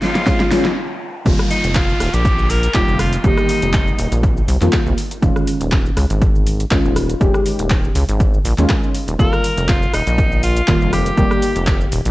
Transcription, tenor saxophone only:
0.02 0.51 F4 medium
1.51 1.77 D#4 medium
1.75 2.15 F4 loud
2.14 2.51 G4 loud
2.50 2.74 A#4 loud
2.75 2.98 G4 loud
3.00 3.18 F4 loud
3.18 3.26 F4 medium
3.24 4.23 D#4 loud
9.19 9.70 A#4 loud
9.69 9.93 F4 loud
9.94 10.40 D#4 loud
10.43 10.89 F4 loud
10.93 11.88 G4 loud

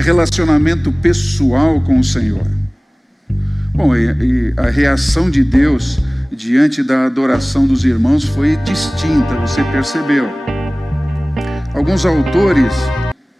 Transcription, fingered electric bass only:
0.00 0.13 C2 medium
0.16 0.58 G1 medium
0.61 1.02 F1 loud
1.06 1.72 G1 loud
1.75 1.94 F1 medium
1.95 2.19 G1 loud
2.21 2.39 F1 loud
2.40 2.63 G1 medium
3.30 3.71 G1 medium
3.75 4.16 D2 medium
4.19 4.61 A#1 medium
4.64 5.30 C2 loud
5.34 5.53 A#1 medium
5.54 5.77 C2 medium
5.79 5.97 A#1 medium
5.99 6.22 C2 medium
7.34 7.75 G1 medium
7.78 8.20 F1 medium
8.23 8.89 G1 medium
8.92 9.11 F1 medium
9.12 9.36 G1 medium
9.38 9.56 F1 medium
9.57 9.81 G1 medium
10.47 10.89 G1 medium
10.92 11.34 D2 medium
11.37 11.79 A#1 medium
11.81 12.48 C2 medium
12.52 12.70 A#1 medium
12.71 12.95 C2 medium
12.96 13.12 A#1 medium

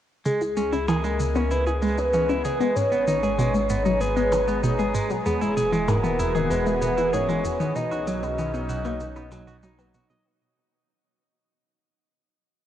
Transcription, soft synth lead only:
0.26 0.90 G#4 medium
0.88 1.52 A#4 medium
1.51 2.77 B4 loud
2.75 4.02 C#5 loud
4.01 4.95 B4 medium
5.26 5.90 G#4 medium
5.88 6.53 A#4 medium
6.51 7.15 B4 medium
7.13 7.75 C#5 loud
7.76 9.59 D#5 loud

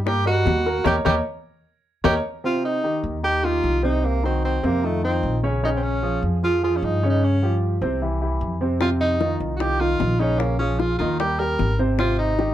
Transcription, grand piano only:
0.06 0.22 A#3 medium
0.06 0.23 A#4 medium
0.06 0.23 A#5 medium
0.26 0.58 G3 medium
0.26 0.59 A#4 medium
0.26 0.59 D#5 medium
0.66 0.82 A#3 medium
0.66 0.82 A#4 medium
0.66 0.82 A#5 medium
0.84 0.98 A#4 loud
0.84 0.98 C#5 loud
0.84 0.98 D#5 loud
1.05 1.18 A#4 loud
1.05 1.18 C#5 loud
1.05 1.18 D#5 loud
2.04 2.17 A#4 loud
2.04 2.17 C#5 loud
2.04 2.17 D#5 loud
2.44 2.77 C3 medium
2.44 2.77 C4 medium
2.44 2.77 C5 medium
2.83 3.16 D#3 medium
2.83 3.17 D#4 medium
2.83 3.17 G4 medium
3.23 3.40 D#3 medium
3.23 3.40 D#4 medium
3.23 3.40 G4 medium
3.43 3.76 D#3 medium
3.43 3.76 D#4 medium
3.43 3.77 G4 medium
3.83 4.16 C3 medium
3.83 4.16 C4 medium
3.83 4.16 C5 medium
4.23 4.56 D#3 medium
4.23 4.56 D#4 medium
4.23 4.56 F#4 medium
4.63 4.80 C3 medium
4.63 4.80 C4 medium
4.63 4.80 C5 medium
4.83 5.00 D#3 medium
4.83 5.00 D#4 medium
4.83 5.00 F4 medium
5.04 5.36 D#3 medium
5.04 5.36 D#4 medium
5.04 5.36 F4 medium
5.43 5.59 C#3 medium
5.43 5.60 C#4 medium
5.43 5.60 C#5 medium
5.63 5.96 C#3 medium
5.63 5.96 C#4 medium
5.63 5.96 C#5 medium
6.02 6.35 F3 medium
6.02 6.35 F4 medium
6.02 6.36 G#4 medium
6.43 6.59 F3 medium
6.43 6.59 F4 medium
6.43 6.59 G#4 medium
6.63 6.95 F3 medium
6.63 6.95 F4 medium
6.63 6.96 G#4 medium
7.03 7.35 C#3 medium
7.03 7.35 C#4 medium
7.03 7.35 C#5 medium
7.42 7.75 F3 medium
7.42 7.75 F4 medium
7.42 7.75 G4 medium
7.82 7.98 C3 medium
7.82 7.98 C4 medium
7.82 7.98 C5 medium
8.02 8.18 E3 medium
8.02 8.18 E4 medium
8.02 8.18 G4 medium
8.21 8.54 E3 medium
8.21 8.54 E4 medium
8.21 8.54 G4 medium
8.61 8.77 C3 medium
8.61 8.77 C4 medium
8.61 8.78 C5 medium
8.81 9.13 C3 medium
8.81 9.14 C4 medium
8.81 9.14 C5 medium
9.20 9.53 D#3 medium
9.20 9.53 D#4 medium
9.20 9.53 F4 medium
9.60 9.76 D#3 medium
9.60 9.77 D#4 medium
9.60 9.77 F4 medium
9.80 10.13 D#3 medium
9.80 10.13 D#4 medium
9.80 10.13 F4 medium
10.20 10.53 C#3 medium
10.20 10.53 C#4 medium
10.20 10.53 C#5 medium
10.59 10.92 F3 medium
10.59 10.92 F4 medium
10.59 10.92 G#4 medium
11.00 11.16 D#3 medium
11.00 11.16 D#4 medium
11.00 11.16 D#5 medium
11.20 11.36 G3 medium
11.20 11.36 G4 medium
11.20 11.36 A#4 medium
11.39 11.72 G3 medium
11.39 11.72 G4 medium
11.39 11.72 A#4 medium
11.79 11.95 C3 medium
11.79 11.96 C4 medium
11.79 11.96 C5 medium
11.98 12.31 C3 medium
11.98 12.32 C4 medium
11.98 12.32 C5 medium
12.38 12.53 D#3 medium
12.38 12.53 D#4 medium
12.38 12.53 G4 medium

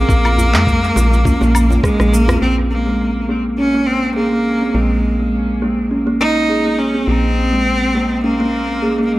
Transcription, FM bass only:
0.09 0.56 A#1 loud
0.54 0.92 F2 medium
0.96 1.36 A#1 medium
1.42 1.79 A#1 loud
2.00 2.38 A#1 loud
2.42 4.72 A#1 medium
4.74 7.05 A#1 medium
7.08 9.18 A#1 medium

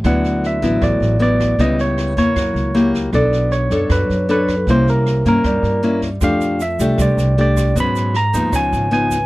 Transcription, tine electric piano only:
0.06 0.45 F#5 medium
0.46 0.84 E5 medium
0.83 1.21 D5 medium
1.22 1.61 D5 medium
1.61 1.80 D#5 medium
1.81 2.17 C#5 medium
2.18 2.91 C#5 medium
3.15 3.54 D5 medium
3.52 3.91 C#5 medium
3.92 4.30 B4 medium
4.31 4.70 B4 medium
4.71 4.89 C5 medium
4.90 5.27 A#4 medium
5.28 6.00 A#4 medium
6.24 6.62 F5 medium
6.62 7.01 E5 medium
7.02 7.40 D5 medium
7.41 7.75 D5 medium
7.80 8.18 B5 medium
8.16 8.55 A#5 medium
8.56 8.92 G#5 medium
8.93 9.25 G#5 medium

